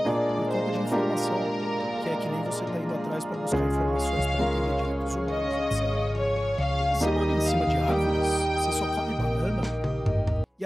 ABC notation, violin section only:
X:1
M:4/4
L:1/8
Q:1/4=69
K:Dblyd
V:1 name="Violin section"
=d c B4 z2 | z f2 z e2 d f | e f g4 z2 |]